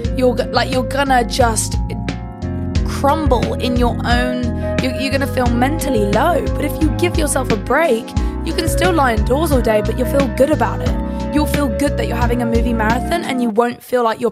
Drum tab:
HH |x-x-x-x-x-x-x-x-|x-x-x-x-x-x-x-o-|x-x-x-x-x-x-x-o-|x-x-x-x-x-x-x-o-|
SD |--o-o-------o---|----o-------o---|----o-------o---|----o-------o---|
BD |o-------o-o-----|o--o--o-o-------|o-----o-o-o-----|o--o--o-o-------|

HH |x-x-x-x-x-x-x-x-|
SD |--o-o-------o---|
BD |o-------o-o-----|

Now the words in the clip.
You're like you're going to just crumble in your own you're, you're going to feel mentally low. But if you give yourself a break you can still lie indoors all day but you'll feel good about it. You'll feel good that you're having a movie marathon and you won't feel like you're